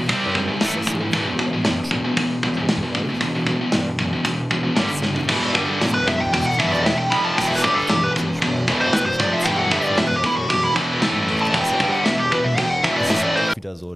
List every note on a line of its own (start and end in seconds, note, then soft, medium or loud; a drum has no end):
0.00 0.10 E2 medium
0.09 0.25 C2 medium
0.09 0.34 C3 medium
0.09 0.35 G3 medium
0.09 0.35 C4 medium
0.09 kick loud
0.09 open hi-hat medium
0.35 0.51 G#1 medium
0.35 0.48 C3 medium
0.35 0.47 G3 medium
0.35 kick medium
0.48 0.62 C3 medium
0.48 0.62 G3 medium
0.61 0.78 A1 medium
0.61 0.74 A2 medium
0.61 0.74 E3 medium
0.61 0.74 A3 loud
0.61 snare loud
0.61 open hi-hat soft
0.75 0.87 A2 medium
0.75 0.87 E3 medium
0.87 1.03 G1 medium
0.87 1.00 A2 medium
0.87 0.99 E3 medium
0.87 kick medium
1.00 1.13 A2 medium
1.00 1.14 E3 medium
1.13 1.45 E1 loud
1.13 1.25 E2 medium
1.13 1.25 B2 medium
1.13 1.26 E3 medium
1.13 kick loud
1.13 open hi-hat medium
1.26 1.38 E2 medium
1.26 1.38 B2 medium
1.39 1.52 E2 medium
1.39 1.52 B2 medium
1.39 kick medium
1.53 1.65 E2 medium
1.53 1.65 B2 medium
1.65 1.82 E1 medium
1.65 1.89 E2 medium
1.65 1.90 B2 medium
1.65 snare loud
1.65 open hi-hat medium
1.91 2.07 E1 medium
1.91 2.04 E2 medium
1.91 2.03 B2 medium
1.91 kick medium
2.04 2.17 E2 medium
2.04 2.17 B2 medium
2.17 2.33 E1 medium
2.17 2.41 E2 medium
2.17 2.42 B2 medium
2.17 kick loud
2.17 open hi-hat medium
2.43 2.60 E1 medium
2.43 2.57 E2 medium
2.43 2.56 B2 medium
2.43 kick medium
2.57 2.69 E2 medium
2.57 2.69 B2 medium
2.69 2.85 E1 loud
2.69 2.82 E2 medium
2.69 2.82 B2 medium
2.69 snare loud
2.69 open hi-hat medium
2.83 2.96 E2 medium
2.83 2.96 B2 medium
2.95 3.11 D2 medium
2.95 3.08 E2 medium
2.95 3.08 B2 medium
2.95 kick medium
3.09 3.21 E2 medium
3.09 3.21 B2 medium
3.21 3.53 E1 loud
3.21 3.34 E2 medium
3.21 3.34 B2 medium
3.21 kick loud
3.21 open hi-hat medium
3.35 3.47 E2 medium
3.35 3.46 B2 medium
3.47 3.60 E2 medium
3.47 3.60 B2 medium
3.47 kick medium
3.61 3.72 E2 medium
3.61 3.73 B2 medium
3.72 3.90 E1 loud
3.72 3.97 E2 medium
3.72 3.97 B2 medium
3.72 snare loud
3.72 open hi-hat medium
3.99 4.15 E1 medium
3.99 4.11 E2 medium
3.99 4.12 B2 medium
3.99 kick medium
4.13 4.24 E2 medium
4.13 4.25 B2 medium
4.25 4.41 E1 medium
4.25 4.49 E2 medium
4.25 4.49 B2 medium
4.25 kick loud
4.25 open hi-hat medium
4.51 4.67 E1 medium
4.51 4.64 E2 medium
4.51 4.64 B2 medium
4.51 kick medium
4.65 4.76 E2 medium
4.65 4.77 B2 medium
4.77 4.94 G1 medium
4.77 4.88 G2 loud
4.77 4.88 D3 loud
4.77 4.89 G3 loud
4.77 snare loud
4.77 open hi-hat soft
4.89 5.02 G2 medium
4.89 5.02 D3 medium
5.02 5.20 F#1 medium
5.02 5.15 G2 medium
5.02 5.15 D3 medium
5.02 snare medium
5.16 5.29 G2 medium
5.16 5.29 D3 medium
5.16 floor tom medium
5.29 5.54 E1 loud
5.29 5.54 E2 medium
5.29 5.55 B2 medium
5.29 5.55 E3 medium
5.29 kick loud
5.29 crash loud
5.29 crash medium
5.54 5.80 G1 medium
5.54 5.81 G2 medium
5.54 5.81 D3 medium
5.54 5.81 G3 medium
5.54 kick loud
5.54 crash medium
5.81 6.06 E1 medium
5.81 6.03 E2 medium
5.81 6.03 B2 medium
5.81 snare loud
5.81 crash medium
5.94 6.07 B4 medium
6.08 6.32 E1 medium
6.08 6.29 E2 medium
6.08 6.29 B2 medium
6.08 6.21 E5 medium
6.08 kick medium
6.08 crash medium
6.20 6.32 G5 medium
6.33 6.58 E1 medium
6.33 6.55 E2 medium
6.33 6.55 B2 medium
6.33 6.46 G5 medium
6.33 kick medium
6.33 crash medium
6.46 6.59 F#5 medium
6.59 6.84 E1 loud
6.59 6.85 E2 loud
6.59 6.86 B2 loud
6.59 6.86 E3 loud
6.59 6.72 E5 medium
6.59 kick loud
6.59 crash medium
6.72 6.85 D5 medium
6.85 7.11 E1 medium
6.85 7.07 E2 medium
6.85 7.08 B2 medium
6.85 6.98 E5 medium
6.85 snare loud
6.85 crash medium
6.97 7.11 G5 medium
7.10 7.37 F1 loud
7.10 7.38 F2 medium
7.10 7.38 C3 medium
7.10 7.38 F3 loud
7.10 7.24 B5 loud
7.10 kick loud
7.10 crash medium
7.24 7.37 A5 loud
7.38 7.63 E1 loud
7.38 7.64 E2 medium
7.38 7.64 B2 medium
7.38 7.64 E3 loud
7.38 7.47 G5 medium
7.38 kick medium
7.38 crash medium
7.47 7.56 E5 medium
7.55 7.64 B4 medium
7.62 7.89 G1 medium
7.62 7.90 G2 medium
7.62 7.90 D3 medium
7.62 7.90 G3 loud
7.62 7.76 G4 medium
7.62 kick loud
7.62 crash medium
7.74 7.89 A4 medium
7.89 8.15 E1 medium
7.89 8.12 E2 medium
7.89 8.12 B2 medium
7.89 8.02 G4 medium
7.89 snare loud
7.89 crash medium
8.04 8.11 B4 medium
8.16 8.40 E1 medium
8.16 8.38 E2 medium
8.16 8.38 B2 medium
8.16 kick medium
8.16 crash soft
8.41 8.67 E1 medium
8.41 8.63 E2 medium
8.41 8.63 B2 medium
8.41 kick medium
8.41 crash medium
8.68 8.93 E1 loud
8.68 8.92 E2 loud
8.68 8.93 B2 loud
8.68 8.94 E3 loud
8.68 kick loud
8.68 crash medium
8.81 8.94 C5 medium
8.93 9.19 E1 medium
8.93 9.15 E2 medium
8.93 9.15 B2 medium
8.93 9.05 B4 medium
8.93 snare loud
8.93 crash medium
9.06 9.19 C5 medium
9.18 9.45 F1 loud
9.18 9.45 F2 medium
9.18 9.45 C3 medium
9.18 9.45 F3 loud
9.18 9.33 D5 medium
9.18 kick loud
9.18 crash medium
9.33 9.46 E5 medium
9.45 9.71 E1 loud
9.45 9.71 E2 medium
9.45 9.71 B2 medium
9.45 9.72 E3 loud
9.45 9.57 G5 loud
9.45 kick loud
9.45 crash medium
9.58 9.71 F#5 medium
9.71 9.96 G1 loud
9.71 9.97 G2 medium
9.71 9.97 D3 medium
9.71 9.98 G3 medium
9.71 9.85 E5 medium
9.71 kick loud
9.71 crash medium
9.85 9.98 D5 medium
9.97 10.23 E1 medium
9.97 10.19 E2 medium
9.97 10.19 B2 medium
9.97 10.07 E5 loud
9.97 snare loud
9.97 crash medium
10.07 10.16 B4 medium
10.16 10.26 G4 medium
10.24 10.48 E1 medium
10.24 10.45 E2 medium
10.24 10.46 B2 medium
10.24 10.36 E4 medium
10.24 kick medium
10.24 crash medium
10.37 10.49 F#4 medium
10.50 10.74 E1 medium
10.50 10.71 E2 medium
10.50 10.72 B2 medium
10.50 10.63 G4 medium
10.50 kick loud
10.50 crash medium
10.64 10.72 E4 medium
10.76 11.00 E1 loud
10.76 11.02 E2 loud
10.76 11.02 B2 loud
10.76 11.02 E3 loud
10.76 kick loud
10.76 crash medium
11.02 11.52 A1 medium
11.02 11.54 A2 medium
11.02 11.54 E3 medium
11.02 11.54 A3 loud
11.02 snare loud
11.02 crash medium
11.28 crash medium
11.42 11.54 A5 medium
11.54 11.79 E1 medium
11.54 11.80 E2 medium
11.54 11.80 B2 medium
11.54 11.80 E3 loud
11.54 11.91 G5 medium
11.54 kick loud
11.54 crash medium
11.80 12.05 G1 medium
11.80 12.05 G2 medium
11.80 12.06 D3 medium
11.80 12.06 G3 medium
11.80 kick loud
11.80 crash medium
11.92 12.04 F#5 medium
12.04 12.31 E1 medium
12.04 12.27 E2 medium
12.04 12.28 B2 medium
12.04 12.18 E5 medium
12.04 snare loud
12.04 crash medium
12.18 12.32 G4 medium
12.31 12.57 E1 medium
12.31 12.54 E2 medium
12.31 12.54 B2 medium
12.31 12.45 B4 medium
12.31 kick medium
12.31 crash medium
12.44 12.58 E5 loud
12.57 12.83 E1 medium
12.57 12.80 E2 medium
12.57 12.80 B2 medium
12.57 12.70 G5 loud
12.57 kick medium
12.57 crash medium
12.70 12.84 F#5 loud
12.83 13.09 E1 medium
12.83 13.10 E2 loud
12.83 13.10 B2 loud
12.83 13.09 E3 loud
12.83 12.97 E5 medium
12.83 kick loud
12.83 crash medium
12.97 13.09 D5 medium
13.09 13.54 A1 loud
13.09 13.54 A2 medium
13.09 13.54 E3 loud
13.09 13.54 A3 loud
13.09 13.23 E5 loud
13.09 snare loud
13.09 crash medium
13.23 13.36 D5 medium
13.36 13.49 C5 medium
13.36 crash medium
13.49 13.54 A#4 medium